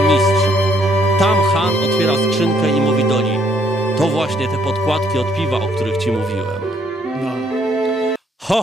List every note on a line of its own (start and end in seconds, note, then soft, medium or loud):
0.00 1.59 G2 medium
0.00 0.80 G4 medium
0.00 0.77 D5 loud
0.00 0.40 B5 loud
0.38 0.81 C6 loud
0.79 1.62 G4 medium
0.79 1.61 D5 medium
0.79 1.63 B5 loud
1.62 4.23 A2 medium
1.62 2.44 G4 medium
1.62 2.43 C5 medium
1.62 2.48 C6 loud
2.46 3.33 G4 medium
2.46 3.34 C5 medium
2.46 3.35 G5 loud
3.34 4.25 G4 medium
3.34 4.28 C5 medium
3.34 4.25 A5 loud
4.25 6.56 G2 medium
4.25 5.11 G4 medium
4.25 6.85 D5 medium
4.25 6.55 B5 medium
5.22 5.69 G4 medium
5.68 6.16 A4 medium
6.14 6.64 B4 medium
6.60 7.08 F4 medium
6.60 7.06 G4 medium
7.06 8.16 C4 medium
7.06 7.51 G4 medium
7.06 8.16 E5 medium
7.50 8.16 A4 medium